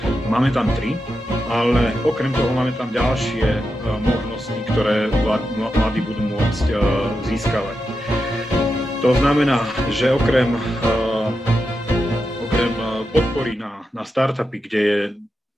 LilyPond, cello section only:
\new Staff \with { instrumentName = "Cello section" } { \clef bass \time 4/4 \key bes \minor \tempo 4 = 71 bes,16 bes,16 bes,16 bes,16 r16 bes,16 bes,16 bes,16 bes,16 bes,16 r16 bes,16 r8 bes,16 bes,16 | bes,16 bes,16 bes,16 bes,16 r16 bes,16 bes,16 bes,16 bes,16 bes,16 r16 bes,16 r8 bes,16 bes,16 | bes,16 bes,16 bes,16 bes,16 r16 bes,16 bes,16 bes,16 bes,16 bes,16 r16 bes,16 r8 bes,16 bes,16 | bes,16 bes,16 bes,16 bes,16 r16 bes,16 bes,16 bes,16 bes,16 bes,16 r16 bes,16 r8 bes,16 bes,16 | }